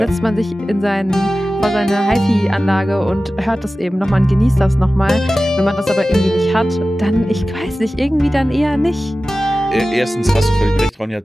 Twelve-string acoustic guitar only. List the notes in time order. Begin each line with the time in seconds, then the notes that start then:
1.13 G4
1.63 F4
1.88 G4
2.15 A#4
5.09 C5
5.29 E5
5.37 D5
5.87 C5
6.14 A4
9.28 G4
9.80 F4
10.29 A#4
10.35 A4
10.42 A#4
10.79 A4